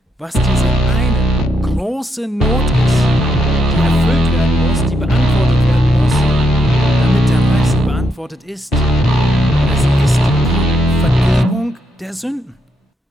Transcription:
0.35 picked electric bass B0, distorted electric guitar B1
1.39 picked electric bass B0, distorted electric guitar B1
2.40 picked electric bass D1, distorted electric guitar D2
2.72 picked electric bass B0, distorted electric guitar B1
3.20 picked electric bass D1, distorted electric guitar D2
3.35 picked electric bass C#1, distorted electric guitar C#2
3.73 picked electric bass E1, distorted electric guitar E2
4.77 picked electric bass B0, distorted electric guitar B1
5.08 picked electric bass B0, distorted electric guitar B1
6.12 picked electric bass D1, distorted electric guitar D2
6.66 picked electric bass B0, distorted electric guitar B1
7.69 picked electric bass B0, distorted electric guitar B1
8.72 picked electric bass D1, distorted electric guitar D2
9.03 picked electric bass B0, distorted electric guitar B1
9.50 picked electric bass D1, distorted electric guitar D2
9.66 picked electric bass C#1, distorted electric guitar C#2
9.82 picked electric bass C#1, distorted electric guitar C#2
10.06 picked electric bass B0, distorted electric guitar B1
10.30 picked electric bass D1, distorted electric guitar D2
10.45 picked electric bass E1, distorted electric guitar E2
11.08 picked electric bass B0, distorted electric guitar B1

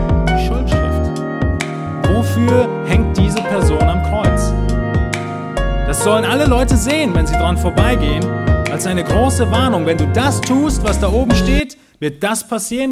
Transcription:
Already playing: brass ensemble E3 F#3 G#3 D4, nylon-string guitar E3, tine electric piano E3 B3 F#4 G#4 D5, grand piano A#4, synth pluck F5 G#5 A#5 D6
0.09 analog synth bass G#1, kick
0.27 analog synth bass A#1, nylon-string guitar F#4, grand piano F#5, closed hi-hat
0.54 nylon-string guitar G#4
0.70 analog synth bass D#2, tine electric piano D#3 A#3 F4 G4, brass ensemble D#3 G3 C#4 F5, nylon-string guitar D#3 F4, grand piano D#5, kick, closed hi-hat
0.75 tine electric piano C#4
1.16 nylon-string guitar C#4, closed hi-hat
1.42 analog synth bass F2, kick
1.60 nylon-string guitar F4, finger snap, closed hi-hat
1.86 analog synth bass G2
2.04 analog synth bass G2, nylon-string guitar C#4, grand piano C#5, kick, closed hi-hat
2.48 nylon-string guitar G3, brass ensemble D#4, grand piano A#4, closed hi-hat
2.92 analog synth bass D#2, nylon-string guitar F4, kick, closed hi-hat
3.18 analog synth bass D#3, kick
3.36 nylon-string guitar C#4, synth pluck F5, finger snap, closed hi-hat
3.45 grand piano C5
3.55 grand piano A#4
3.62 analog synth bass D#2, grand piano G#4, kick
3.72 grand piano A#4
3.80 analog synth bass D#2, nylon-string guitar F4, grand piano F5, kick, closed hi-hat
4.23 analog synth bass G#1, tine electric piano G#2 D#3 A#3 F4 F#4, nylon-string guitar G#2 F4, brass ensemble C3 G#3 A#3, grand piano D#5, kick, closed hi-hat
4.28 tine electric piano A#4
4.69 nylon-string guitar A#3, closed hi-hat
4.94 analog synth bass F#1, nylon-string guitar C4, kick
5.13 nylon-string guitar F4, finger snap, closed hi-hat
5.57 analog synth bass F#1, grand piano C#5, closed hi-hat
6.00 grand piano A#4, synth pluck A#5, closed hi-hat
6.45 analog synth bass G#1, nylon-string guitar F4, kick, closed hi-hat
6.71 kick
6.89 nylon-string guitar C4, finger snap, closed hi-hat
7.15 analog synth bass F#1, kick
7.33 analog synth bass D#2, nylon-string guitar F4, grand piano F5, closed hi-hat
7.76 analog synth bass G#1, tine electric piano G#2 D#3 A#3 F4 F#4, nylon-string guitar G#2 F4, grand piano D#5, synth pluck G#5, kick, closed hi-hat
7.81 tine electric piano A#4
8.09 synth pluck C6
8.22 nylon-string guitar A#3, closed hi-hat
8.47 analog synth bass D#2, nylon-string guitar C4, grand piano D#5, kick
8.65 nylon-string guitar F4, finger snap, closed hi-hat
8.92 analog synth bass F2
9.10 analog synth bass F2, grand piano C#5, synth pluck C6, kick, closed hi-hat
9.54 nylon-string guitar F#3, grand piano C5, closed hi-hat
9.99 analog synth bass F#2, nylon-string guitar F4, closed hi-hat
10.25 analog synth bass G#2
10.42 nylon-string guitar C4, finger snap, closed hi-hat
10.69 analog synth bass G#1
10.87 analog synth bass C#2, nylon-string guitar D#4, finger snap, open hi-hat
11.12 nylon-string guitar F4
11.29 analog synth bass F#1, brass ensemble C#3 A3 F#4 G#5, tine electric piano F#3 F#4 G#4 A4, nylon-string guitar F#3, grand piano C#5, kick, closed hi-hat, crash, impact
11.34 tine electric piano C#5

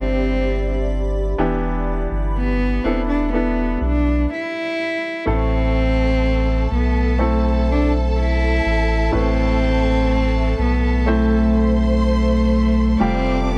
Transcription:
Already playing: sub bass G1, cello C4, grand piano C4 D4 E4 G4 A4, ambient pad G4 D5 E5 B5
1.38 sub bass E1, grand piano E3 B3 D4 E4 G4, ambient pad B5
2.11 sub bass G1
2.38 cello B3
2.84 sub bass E1, grand piano B3 D4 E4 A4, cello C4
3.08 cello D4
3.33 grand piano B3 D4 E4 A4, cello B3
3.81 sub bass B1
3.86 cello D4
4.33 cello E4
5.26 sub bass A1, grand piano A2 A3 E4 A4, violin section A4 A5, ambient pad A4 E5 A5
5.31 cello C4
6.71 sub bass B1, cello B3
7.18 grand piano A3 C4 E4 A4
7.23 cello A3
7.71 cello D4
8.19 cello E4
8.66 sub bass A1
9.12 sub bass A1, grand piano A2 A3 E4 B4
9.16 cello C4
10.59 sub bass B1, cello B3
11.06 grand piano A3 C4 E4 C5, cello A3
11.54 violin section C5 C6
12.07 cello A3
12.99 sub bass F1, grand piano C3 G3 F4 G4, cello C4, ambient pad G4 G5, violin section D5 D6
13.44 cello C4
13.51 cello B3

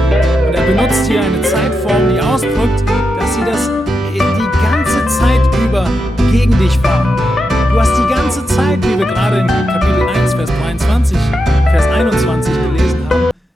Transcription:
Already playing: upright bass C2, steel-string acoustic guitar C3 E3 A3 E4 A4, hollow-body jazz guitar C5
0.11 hollow-body jazz guitar G4 E5, clarinet C5
0.22 steel-string acoustic guitar C3 E3 A3 E4 A4
0.56 upright bass G1, steel-string acoustic guitar C3 E3 A3 E4 A4, hollow-body jazz guitar G4 E5, clarinet C5
0.77 hollow-body jazz guitar B4 G5, clarinet D5
0.89 steel-string acoustic guitar C3 E3 A3 E4 A4, clarinet C4, hollow-body jazz guitar C4 G4
1.10 clarinet D4, hollow-body jazz guitar D4 A4
1.22 upright bass D2, steel-string acoustic guitar D3 F#3 A3 D4 F#4
1.43 hollow-body jazz guitar F#4 D5, clarinet A4
1.55 steel-string acoustic guitar D3 F#3 A3 D4 F#4
1.88 upright bass B1, steel-string acoustic guitar D3 F#3 A3 D4 F#4, hollow-body jazz guitar F#4 D5, clarinet A4
2.21 upright bass A1, steel-string acoustic guitar D3 F#3 A3 D4 F#4
2.42 hollow-body jazz guitar D4 B4, clarinet G4
2.54 upright bass G1, steel-string acoustic guitar G3 B3 D4 A4
2.87 steel-string acoustic guitar G3 B3 D4 A4, pedal steel guitar A#4
3.20 upright bass D2, steel-string acoustic guitar G3 B3 D4 A4, pedal steel guitar G4
3.42 pedal steel guitar F4
3.53 steel-string acoustic guitar G3 B3 D4 A4, pedal steel guitar D4
3.86 upright bass G2, steel-string acoustic guitar D3 G3 B3 D4 G4
4.19 upright bass F#2, steel-string acoustic guitar D3 G3 B3 D4 G4, pedal steel guitar D5
4.40 pedal steel guitar B4, muted upright bass stroke
4.52 upright bass E2, steel-string acoustic guitar D3 G3 B3 D4 G4
4.73 pedal steel guitar E5
4.86 upright bass D2, steel-string acoustic guitar D3 G3 B3 D4 G4, pedal steel guitar D5
5.07 pedal steel guitar C5
5.19 upright bass C2, steel-string acoustic guitar C3 G3 B3 E4 G4
5.52 upright bass B1, steel-string acoustic guitar C3 G3 B3 E4 G4
5.85 upright bass A1, steel-string acoustic guitar C3 G3 B3 E4 G4
6.18 upright bass G1, steel-string acoustic guitar C3 G3 B3 E4 G4
6.51 upright bass C2, steel-string acoustic guitar C3 E3 G3 C4 E4 A4
6.84 upright bass B1, steel-string acoustic guitar C3 E3 G3 C4 E4 A4, pedal steel guitar D5
7.05 pedal steel guitar B4
7.17 upright bass A1, steel-string acoustic guitar C3 E3 G3 C4 E4 A4
7.37 pedal steel guitar E5
7.50 upright bass C2, steel-string acoustic guitar C3 E3 G3 C4 E4 A4, pedal steel guitar D5
7.70 pedal steel guitar D5
7.83 upright bass D2, steel-string acoustic guitar D3 F#3 A3 D4 F#4 B4
8.04 muted upright bass stroke
8.15 upright bass E2, steel-string acoustic guitar D3 F#3 A3 D4 F#4 B4
8.49 upright bass F#2, steel-string acoustic guitar D3 F#3 A3 D4 F#4 B4
8.82 upright bass A2, steel-string acoustic guitar D3 F#3 A3 D4 F#4 B4
9.02 pedal steel guitar E5
9.15 steel-string acoustic guitar B2 F#3 A3 D4 F#4, upright bass B2
9.48 upright bass F#2, steel-string acoustic guitar B2 F#3 A3 D4 F#4, pedal steel guitar G5
9.68 pedal steel guitar E5
9.81 upright bass D2, steel-string acoustic guitar B2 F#3 A3 D4 F#4, pedal steel guitar D5
10.01 pedal steel guitar B4, muted upright bass stroke
10.14 upright bass B1, steel-string acoustic guitar B2 F#3 A3 D4 F#4, pedal steel guitar D5
10.47 upright bass A1, steel-string acoustic guitar C#3 E3 A3 C#4 G4
10.80 upright bass C#2, steel-string acoustic guitar C#3 E3 A3 C#4 G4
11.13 upright bass A1, steel-string acoustic guitar C#3 E3 A3 C#4 G4
11.33 pedal steel guitar G5
11.46 upright bass C#2, steel-string acoustic guitar C#3 E3 A3 C#4 G4
11.66 pedal steel guitar E5
11.78 upright bass D2, steel-string acoustic guitar D3 A3 C4 F#4 A4, pedal steel guitar D5
11.99 pedal steel guitar B4
12.11 upright bass B1, steel-string acoustic guitar D3 A3 C4 F#4 A4, pedal steel guitar A4
12.45 upright bass C2, steel-string acoustic guitar D3 A3 C4 F#4 A4
12.78 upright bass D2, steel-string acoustic guitar D3 A3 C4 F#4 A4
13.11 upright bass E2, steel-string acoustic guitar E3 B3 E4 G4, pedal steel guitar B4

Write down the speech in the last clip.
Und er benutzt hier eine Zeitform, die ausdrückt, dass sie das äh, die ganze Zeit über gegen dich war. Du hast die ganze Zeit, wie wir gerade in Kapitel 1, Vers 23, Vers 21 gelesen haben,